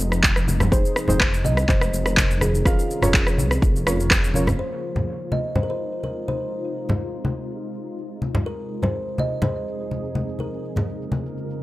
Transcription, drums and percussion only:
0.00 shaker medium
0.12 cross-stick medium
0.12 shaker medium
0.24 kick loud
0.24 clap loud
0.24 shaker medium
0.36 cross-stick medium
0.36 shaker medium
0.48 high conga medium
0.48 shaker medium
0.60 cross-stick medium
0.60 low conga loud
0.60 shaker soft
0.72 kick loud
0.72 shaker medium
0.85 shaker soft
0.96 cross-stick medium
0.96 shaker medium
1.08 high conga medium
1.08 low conga medium
1.08 shaker medium
1.20 kick loud
1.20 cross-stick loud
1.20 clap loud
1.20 shaker medium
1.34 shaker medium
1.44 high conga loud
1.44 shaker medium
1.57 cross-stick medium
1.57 shaker soft
1.68 kick loud
1.68 clap medium
1.68 high conga medium
1.68 low conga medium
1.68 shaker soft
1.81 cross-stick medium
1.81 shaker medium
1.94 shaker medium
2.06 cross-stick medium
2.06 shaker medium
2.17 kick loud
2.17 clap loud
2.17 high conga medium
2.17 shaker medium
2.31 shaker soft
2.41 cross-stick medium
2.41 high conga medium
2.41 shaker medium
2.55 shaker medium
2.66 kick loud
2.66 cross-stick medium
2.66 high conga medium
2.66 shaker medium
2.79 shaker medium
2.91 shaker soft
3.02 cross-stick medium
3.02 high conga medium
3.02 low conga medium
3.02 shaker medium
3.14 kick loud
3.14 clap loud
3.14 shaker medium
3.27 cross-stick medium
3.27 shaker soft
3.38 high conga medium
3.38 shaker medium
3.51 cross-stick medium
3.51 shaker medium
3.62 kick loud
3.62 shaker medium
3.76 shaker soft
3.87 cross-stick loud
3.87 shaker medium
4.00 shaker medium
4.11 kick loud
4.11 cross-stick medium
4.11 clap loud
4.11 shaker medium
4.24 shaker medium
4.34 high conga loud
4.34 shaker medium
4.47 cross-stick medium
4.47 low conga loud
4.47 shaker medium
4.84 shaker soft
4.96 high conga medium
4.96 low conga medium
5.32 high conga loud
5.55 high conga medium
5.55 low conga medium
6.03 high conga medium
6.28 high conga medium
6.89 high conga medium
6.89 low conga medium
7.25 high conga loud
7.74 shaker loud
7.87 shaker soft
7.98 shaker medium
8.22 high conga medium
8.22 shaker medium
8.35 low conga loud
8.59 shaker medium
8.71 shaker medium
8.82 high conga medium
8.82 low conga medium
8.95 shaker medium
9.08 shaker medium
9.18 high conga loud
9.18 shaker medium
9.32 shaker medium
9.42 high conga loud
9.42 low conga medium
9.56 shaker medium
9.68 shaker loud
9.81 shaker medium
9.91 high conga medium
9.91 shaker medium
10.05 shaker medium
10.15 high conga medium
10.15 shaker medium
10.29 shaker medium
10.39 high conga medium
10.39 shaker medium
10.53 shaker medium
10.65 shaker soft
10.76 high conga medium
10.76 low conga medium
10.76 shaker medium
10.89 shaker medium
11.02 shaker soft
11.12 high conga loud
11.12 shaker medium
11.26 shaker medium
11.37 shaker soft
11.50 shaker medium

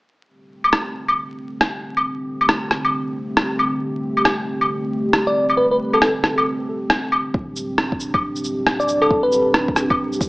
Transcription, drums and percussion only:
0.64 claves medium
0.73 cross-stick medium
1.08 claves medium
1.61 cross-stick medium
1.97 claves medium
2.41 claves medium
2.49 cross-stick medium
2.71 cross-stick medium
2.85 claves medium
3.37 cross-stick loud
3.59 claves medium
4.17 claves medium
4.25 cross-stick loud
4.61 claves medium
5.13 cross-stick loud
5.49 claves medium
5.93 claves medium
6.02 cross-stick loud
6.24 cross-stick medium
6.38 claves medium
6.90 cross-stick loud
7.12 claves medium
7.34 kick loud
7.56 shaker medium
7.78 cross-stick loud
7.92 kick loud
8.00 shaker medium
8.14 kick loud
8.14 claves medium
8.36 shaker soft
8.44 shaker medium
8.67 cross-stick loud
8.80 shaker soft
8.88 shaker medium
9.02 claves medium
9.10 kick loud
9.32 shaker medium
9.54 cross-stick loud
9.68 kick loud
9.76 cross-stick medium
9.76 shaker medium
9.90 kick loud
9.90 claves medium
10.13 shaker soft
10.21 kick loud
10.21 shaker medium

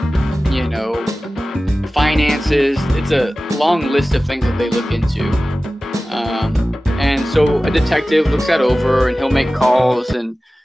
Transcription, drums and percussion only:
0.02 closed hi-hat soft
0.15 kick loud
0.15 open hi-hat medium
0.32 snare soft
0.32 closed hi-hat medium
0.45 kick loud
0.45 closed hi-hat medium
0.62 closed hi-hat soft
0.75 closed hi-hat medium
0.94 closed hi-hat medium
1.06 snare loud
1.06 closed hi-hat medium
1.06 tambourine medium
1.38 closed hi-hat medium
1.54 closed hi-hat medium
1.68 kick medium
1.68 closed hi-hat medium
1.86 closed hi-hat soft
1.98 kick medium
1.98 closed hi-hat medium
2.15 kick medium
2.15 closed hi-hat medium
2.29 snare loud
2.29 closed hi-hat loud
2.29 tambourine medium
2.45 kick medium
2.45 closed hi-hat soft
2.59 open hi-hat medium
2.76 closed hi-hat medium
2.90 kick loud
2.90 closed hi-hat loud
3.06 closed hi-hat soft
3.19 closed hi-hat medium
3.37 closed hi-hat soft
3.49 snare loud
3.49 closed hi-hat loud
3.49 tambourine medium
3.81 closed hi-hat medium
3.97 closed hi-hat medium
4.11 kick medium
4.11 closed hi-hat medium
4.41 kick medium
4.41 closed hi-hat medium
4.59 closed hi-hat medium
4.72 snare loud
4.72 closed hi-hat loud
4.72 tambourine loud
5.03 kick medium
5.03 open hi-hat medium
5.20 closed hi-hat soft
5.32 kick loud
5.32 closed hi-hat medium
5.50 closed hi-hat soft
5.63 closed hi-hat medium
5.81 closed hi-hat soft
5.93 snare loud
5.93 closed hi-hat loud
5.93 tambourine medium
6.11 closed hi-hat soft
6.24 closed hi-hat medium
6.41 closed hi-hat soft
6.55 kick medium
6.55 closed hi-hat medium
6.85 kick medium
6.85 closed hi-hat medium
7.03 kick medium
7.03 closed hi-hat soft
7.16 snare medium
7.16 tambourine medium
7.33 high tom medium
7.46 mid tom loud
7.64 floor tom medium
7.76 kick loud
7.76 crash loud
7.94 closed hi-hat soft
8.07 closed hi-hat medium
8.25 kick medium
8.25 closed hi-hat soft
8.38 snare loud
8.69 kick medium
8.69 closed hi-hat medium
8.86 closed hi-hat soft
9.00 kick medium
9.00 closed hi-hat medium
9.18 closed hi-hat soft
9.30 kick medium
9.30 closed hi-hat medium
9.48 closed hi-hat soft
9.61 snare loud
9.78 closed hi-hat soft
9.92 closed hi-hat medium
10.09 closed hi-hat soft

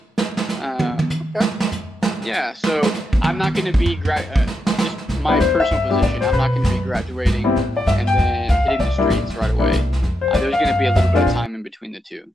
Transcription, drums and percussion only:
0.18 snare loud
0.37 snare medium
0.49 snare medium
0.49 hi-hat pedal medium
0.79 high tom loud
0.99 high tom loud
1.10 hi-hat pedal medium
1.10 high tom medium
1.40 snare loud
1.60 snare loud
1.72 floor tom medium
1.72 hi-hat pedal medium
2.03 snare loud
2.22 snare soft
2.33 hi-hat pedal medium
2.64 snare loud
2.83 snare loud
2.94 snare soft
2.94 hi-hat pedal medium
3.13 kick medium
3.24 high tom loud
3.43 high tom loud
3.55 snare medium
3.55 hi-hat pedal medium
3.74 kick medium
3.86 floor tom loud
4.05 floor tom loud
4.16 snare soft
4.16 hi-hat pedal medium
4.36 kick medium
4.47 snare medium
4.67 snare loud
4.78 snare loud
4.78 hi-hat pedal medium
4.98 snare soft
5.09 brush sweep soft
5.09 kick soft
5.09 snare soft
5.40 kick soft
5.40 snare medium
5.40 hi-hat pedal medium
5.71 brush sweep soft
5.71 kick soft
5.71 snare soft
6.02 kick soft
6.02 snare medium
6.02 hi-hat pedal medium
6.22 snare soft
6.33 brush sweep soft
6.33 kick soft
6.33 snare soft
6.64 kick soft
6.64 snare medium
6.64 hi-hat pedal medium
6.95 brush sweep soft
6.95 kick soft
6.95 snare soft
7.25 kick soft
7.25 snare medium
7.25 hi-hat pedal medium
7.56 brush sweep soft
7.56 kick soft
7.56 snare soft
7.87 kick soft
7.87 snare medium
7.87 hi-hat pedal medium
8.07 snare soft
8.18 brush sweep soft
8.18 kick soft
8.18 snare soft
8.49 kick soft
8.49 snare medium
8.49 hi-hat pedal medium
8.80 brush sweep soft
8.80 kick soft
8.80 snare soft
9.10 kick soft
9.10 snare medium
9.10 hi-hat pedal medium
9.30 snare soft
9.41 brush sweep soft
9.41 kick soft
9.41 snare soft
9.72 kick soft
9.72 snare medium
9.72 hi-hat pedal medium
9.93 snare soft
10.03 brush sweep soft
10.03 kick soft
10.03 snare soft
10.34 kick soft
10.34 snare medium
10.34 hi-hat pedal medium
10.53 snare soft
10.65 brush sweep medium
10.65 kick soft
10.65 snare soft
10.96 kick soft
10.96 snare medium
10.96 hi-hat pedal medium
11.15 snare soft
11.27 brush sweep medium
11.27 kick soft
11.27 snare soft

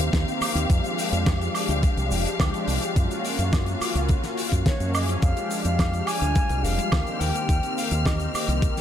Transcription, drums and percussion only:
0.00 closed hi-hat medium
0.13 kick loud
0.13 snare loud
0.13 closed hi-hat medium
0.13 shaker medium
0.28 closed hi-hat soft
0.28 shaker medium
0.41 open hi-hat loud
0.41 high woodblock medium
0.41 shaker medium
0.56 closed hi-hat medium
0.56 shaker medium
0.70 kick loud
0.70 closed hi-hat medium
0.70 shaker medium
0.84 closed hi-hat soft
0.84 shaker soft
0.98 open hi-hat loud
0.98 shaker medium
1.13 closed hi-hat medium
1.13 shaker soft
1.26 kick loud
1.26 snare loud
1.26 closed hi-hat medium
1.26 high woodblock medium
1.26 shaker medium
1.41 closed hi-hat soft
1.41 shaker medium
1.55 open hi-hat loud
1.55 high woodblock medium
1.55 shaker medium
1.70 closed hi-hat medium
1.70 shaker medium
1.83 kick loud
1.83 closed hi-hat medium
1.83 shaker medium
1.97 closed hi-hat soft
1.97 shaker medium
2.11 open hi-hat loud
2.11 shaker medium
2.26 closed hi-hat medium
2.26 shaker soft
2.40 kick loud
2.40 snare loud
2.40 closed hi-hat medium
2.40 high woodblock medium
2.40 shaker medium
2.54 closed hi-hat soft
2.54 shaker soft
2.68 open hi-hat loud
2.68 shaker medium
2.82 closed hi-hat medium
2.82 shaker medium
2.96 kick loud
2.96 closed hi-hat medium
2.96 shaker medium
3.11 closed hi-hat soft
3.11 shaker medium
3.25 open hi-hat loud
3.25 shaker medium
3.39 closed hi-hat medium
3.39 shaker medium
3.53 kick loud
3.53 snare loud
3.53 closed hi-hat medium
3.53 high woodblock medium
3.53 shaker medium
3.66 closed hi-hat soft
3.66 shaker soft
3.81 open hi-hat loud
3.81 high woodblock medium
3.81 shaker medium
3.95 closed hi-hat medium
3.95 shaker soft
4.09 kick loud
4.09 closed hi-hat medium
4.09 shaker medium
4.24 snare soft
4.24 closed hi-hat soft
4.24 shaker soft
4.37 open hi-hat loud
4.37 shaker medium
4.52 kick medium
4.52 closed hi-hat medium
4.52 shaker soft
4.66 kick loud
4.66 snare loud
4.66 closed hi-hat medium
4.66 shaker medium
4.80 closed hi-hat soft
4.80 shaker soft
4.95 open hi-hat loud
4.95 high woodblock medium
4.95 shaker medium
5.09 closed hi-hat medium
5.09 shaker medium
5.22 kick loud
5.22 closed hi-hat medium
5.22 shaker medium
5.37 closed hi-hat soft
5.37 shaker medium
5.51 open hi-hat loud
5.51 shaker loud
5.65 closed hi-hat medium
5.65 shaker soft
5.79 kick loud
5.79 snare loud
5.79 closed hi-hat medium
5.79 high woodblock medium
5.79 shaker medium
5.93 closed hi-hat soft
5.93 shaker medium
6.07 open hi-hat loud
6.07 high woodblock medium
6.07 shaker medium
6.23 closed hi-hat medium
6.23 shaker medium
6.35 kick loud
6.35 closed hi-hat medium
6.35 shaker medium
6.49 closed hi-hat soft
6.49 shaker soft
6.65 open hi-hat loud
6.65 shaker loud
6.79 closed hi-hat medium
6.79 shaker medium
6.92 kick loud
6.92 snare loud
6.92 closed hi-hat medium
6.92 high woodblock medium
6.92 shaker medium
7.07 closed hi-hat soft
7.07 shaker soft
7.21 open hi-hat loud
7.21 shaker medium
7.36 closed hi-hat medium
7.36 shaker soft
7.49 kick loud
7.49 closed hi-hat medium
7.49 shaker medium
7.63 closed hi-hat soft
7.63 shaker medium
7.78 open hi-hat loud
7.78 shaker medium
7.91 closed hi-hat medium
7.91 shaker soft
8.06 kick loud
8.06 snare loud
8.06 closed hi-hat medium
8.06 high woodblock medium
8.06 shaker medium
8.20 closed hi-hat soft
8.20 shaker soft
8.35 open hi-hat loud
8.35 high woodblock medium
8.35 shaker medium
8.49 closed hi-hat medium
8.49 shaker soft
8.62 kick loud
8.62 closed hi-hat medium
8.62 shaker medium
8.77 snare soft
8.77 closed hi-hat soft
8.77 shaker soft

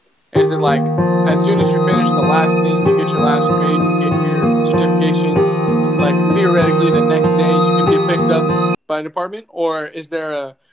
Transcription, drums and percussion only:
0.67 shaker medium
0.83 shaker soft
1.30 shaker medium
1.45 shaker soft
1.61 shaker soft
1.92 shaker medium
2.07 shaker soft
2.55 shaker medium
2.70 shaker soft
3.17 shaker medium
3.33 shaker soft
3.79 shaker medium
3.95 shaker soft
4.11 shaker soft
4.43 shaker medium
4.46 shaker medium
4.50 shaker soft
4.54 shaker soft
4.58 shaker soft
4.74 shaker soft
5.06 shaker medium
5.21 shaker soft
5.37 shaker soft
5.68 shaker medium
5.84 shaker soft
5.99 shaker soft
6.30 shaker medium
6.46 shaker soft
6.61 shaker soft
6.92 shaker medium
7.09 shaker soft
7.24 shaker soft
7.55 shaker medium
7.71 shaker soft
7.87 shaker soft
8.17 shaker medium
8.33 shaker soft
8.49 shaker soft

